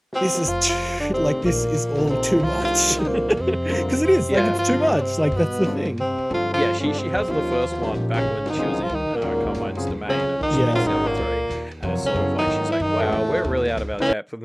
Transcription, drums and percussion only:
0.13 snare
0.24 snare
0.35 snare
0.45 ride
0.77 hi-hat pedal, ride
0.98 ride
1.42 ride
1.74 hi-hat pedal, ride
1.95 snare, ride
2.07 hi-hat pedal, ride
2.29 ride
2.40 ride
2.60 snare, ride
2.73 hi-hat pedal
2.93 ride
3.05 ride
3.37 ride
3.69 hi-hat pedal, ride
3.90 ride
4.34 ride
4.55 snare, ride
4.66 hi-hat pedal
4.87 ride
4.99 ride
5.32 ride
5.64 hi-hat pedal, ride
5.85 ride
5.98 ride
6.18 ride
6.31 ride
6.63 hi-hat pedal, ride
6.84 ride
6.95 ride
7.28 ride
7.49 snare
7.61 hi-hat pedal
7.72 snare
7.82 snare
7.93 snare
8.14 snare, ride
8.46 snare, ride
8.58 hi-hat pedal
8.89 ride
9.22 ride
9.43 kick
9.55 hi-hat pedal, ride
9.75 ride
9.87 ride
10.20 ride
10.41 kick, crash
10.52 hi-hat pedal
10.73 ride
10.85 ride
11.17 ride
11.50 hi-hat pedal, ride
11.71 ride
11.83 ride
12.16 ride
12.37 snare
12.48 hi-hat pedal, ride
12.69 ride
12.80 ride
13.12 ride
13.23 snare
13.34 snare
13.44 ride
13.56 snare
13.65 snare, ride
13.77 hi-hat pedal, ride
13.99 ride

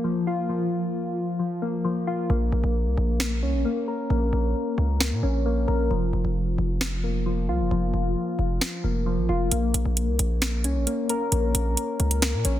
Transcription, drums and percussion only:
3.20 finger snap, snare
5.00 finger snap, snare
6.81 finger snap, snare
8.61 finger snap, snare
9.52 closed hi-hat
9.74 closed hi-hat
9.97 closed hi-hat
10.19 closed hi-hat
10.42 finger snap, snare, closed hi-hat
10.64 closed hi-hat
10.87 closed hi-hat
11.09 closed hi-hat
11.32 closed hi-hat
11.55 closed hi-hat
11.77 closed hi-hat
12.00 closed hi-hat
12.11 closed hi-hat
12.22 finger snap, snare, closed hi-hat
12.45 closed hi-hat

